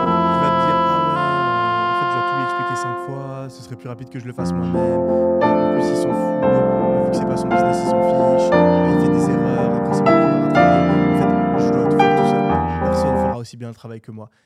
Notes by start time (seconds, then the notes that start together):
0.02 F2 F3 A3
0.06 C4 E4
1.16 F4
4.39 F2
4.74 F3 A3 C4
5.08 F3 A3 C4
5.41 F3 A3 C4 D4 A4 D5
5.76 F3 A3 C4
6.10 F3 A3 C4
6.42 C2 C4 A4 C5
6.80 F3 A3 C4
7.15 F3 A3 C4
7.51 F3 A3 C4 F4 C5 F5
7.86 F3 A3 C4
8.19 F3 A3 C4
8.52 F2 D4 A#4 D5
8.88 D3 G3 A#3
9.23 D3 G3 A#3
9.57 D3 G3 A#3
9.91 D3 G3 A#3
10.06 E4 E5
10.24 D3 G3 A#3
10.55 F2 F4 D5 F5
10.88 D3 G3 A#3
11.21 D3 G3 A#3
11.53 D3 G3 A#3
11.85 D3 G3 A#3
11.99 G4 G5
12.17 D3 G3 A#3
12.49 E2
12.81 G3 C4
13.13 G3 C4